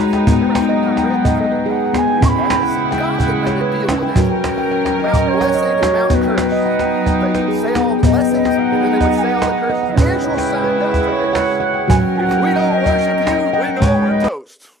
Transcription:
Already playing: G#3 D#4 B4
0.00 G#3, cajon slap
0.13 G5, cajon slap
0.27 F#3 B3, cajon bass
0.42 G5
0.55 G5, cajon slap
0.69 D#5, cajon slap
0.83 F#5, cajon slap
0.97 G5, cajon slap
1.10 F#5 G5
1.25 D#5 G5, cajon bass
1.40 D#5
1.52 B4
1.66 G#4 F#5
1.94 B3 G#5, cajon slap
2.08 G5, cajon slap
2.21 C#3 G#3 C#4 E4 C#6, cajon bass
2.28 B5
2.35 G5
2.49 G5, cajon slap
2.63 F#5, cajon slap
2.78 cajon slap
2.91 G5, cajon slap
3.05 G5
3.19 F#5 G5, cajon bass
3.46 C#5, cajon slap
3.61 B4
3.88 C#4, cajon slap
4.02 G5, cajon slap
4.15 F#3 C#4 F#4 A#4, cajon bass
4.30 G5
4.44 G5, cajon slap
4.58 G5, cajon slap
4.72 G5, cajon slap
4.85 G5, cajon slap
5.00 D#5 G5
5.13 G5, cajon bass
5.28 C#5
5.40 F#5, cajon slap
5.54 D#5
5.81 F#4, cajon slap
5.96 G5, cajon slap
6.10 F#3 B3 D#4 C#5, cajon bass, cajon slap
6.14 B4
6.24 G5
6.37 G5, cajon slap
6.52 D#5, cajon slap
6.66 F#5
6.79 G5, cajon slap
6.93 cajon slap
7.06 D#5 G5, cajon bass, cajon slap
7.34 B4, cajon slap
7.48 G#4
7.75 B3, cajon slap
7.89 G5, cajon slap
8.03 F#3 B3 D#4 D#5, cajon bass
8.18 G5
8.32 B4 E5
8.37 D#5
8.45 G5, cajon slap
8.59 F#5
8.63 F#5
8.72 G#4, cajon slap
8.87 F#5, cajon slap
9.01 D#5, cajon bass, cajon slap
9.17 G#5
9.22 F#5
9.28 cajon slap
9.42 D#5, cajon slap
9.69 B4 D#5, cajon slap
9.83 F#5, cajon slap
9.94 C#3 G#3 C#4 E4 B4, cajon bass
10.10 G5
10.24 C#5
10.37 G5, cajon slap
10.51 G5
10.64 B4, cajon slap
10.78 G5, cajon slap
10.92 F#5, cajon bass, cajon slap
11.08 D#5
11.12 C#5
11.22 cajon slap
11.33 F#5, cajon slap
11.60 C#5 F#5, cajon slap
11.74 G5, cajon slap
11.88 F#3 C#4 F#4 A#4 G#5, cajon bass
12.02 G5
12.15 F#5 G#5
12.20 F#5
12.29 G5, cajon slap
12.43 G5
12.56 D#5, cajon slap
12.70 D#5 G5, cajon slap
12.84 G5, cajon bass, cajon slap
13.13 cajon slap
13.25 G5, cajon slap
13.53 D#5 F#5 G5, cajon slap
13.67 G5, cajon slap
13.81 G#3 D#4 B4 C#5, cajon bass
13.95 G5, cajon slap
14.09 G#4 D#5, cajon slap
14.22 F#5, cajon slap

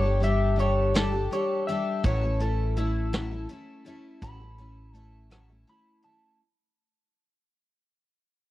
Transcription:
Already playing: G1 C#5
0.02 D4 G4 A4
0.20 G3 D4 G4 A4 E5, closed hi-hat
0.56 G3 D4 G4 A4, closed hi-hat
0.60 C#5
0.94 G3 D4 G4 A4, snare, closed hi-hat
1.12 D4 G4 A4
1.31 G3 D4 G4 A4 C#5, closed hi-hat
1.67 G3 D4 G4 E5, closed hi-hat
1.72 A4
2.04 A1 A2 F#3 A3 C#4 E4 A4 C#5, kick, closed hi-hat
2.21 A3 C#4 E4 A4
2.39 A3 C#4 E4 A4, closed hi-hat
2.76 A3 C#4 E4 A4, closed hi-hat
3.13 A2 F#3 A3 C#4 E4 A4, snare, closed hi-hat
3.31 A3 C#4 E4 A4
3.49 A3 C#4 E4 A4, closed hi-hat
3.85 A3 C#4 E4 A4, closed hi-hat
4.21 A1 A2 F#3 A3 C#4 E4 A4 B5, kick, closed hi-hat
4.40 A3 C#4 E4 A4
4.58 A3 C#4 E4 A4, closed hi-hat
4.93 A3 C#4 E4 A5, closed hi-hat
4.97 A4
5.30 A2 F#3 A3 C#4 E4 A4, cross-stick, closed hi-hat
5.49 A3 C#4 E4 A4
5.67 A3 C#4 E4 A4 B5, closed hi-hat
6.02 A3 C#4 A5, closed hi-hat
6.08 E4 A4

